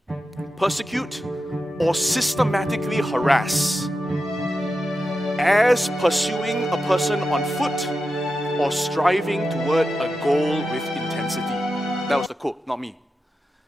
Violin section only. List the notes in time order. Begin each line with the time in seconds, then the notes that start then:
4.09 E5
4.66 D5
5.80 F#5
6.94 F#5
8.09 A5
9.23 E5
10.37 G5
11.52 F#5